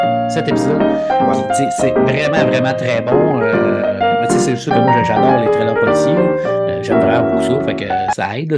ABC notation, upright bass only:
X:1
M:4/4
L:1/8
Q:"Swing" 1/4=206
K:Eb
V:1 name="Upright bass" clef=bass
B,,,4 E,,4 | A,,,3 z E,,4 | =A,,,4 _A,,,3 z | G,,,4 D,,2 C,,2 |
B,,,2 F,,2 F,,,4 | E,,4 B,,,4 | _G,,,4 _D,,4 |]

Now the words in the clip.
7 épisodes. Ouais. C'est vraiment, vraiment très bon. Euh, c'est sûr que moi, j'adore les trailers policiers. Euh, J'aime vraiment beaucoup ça. Fait que ça aide.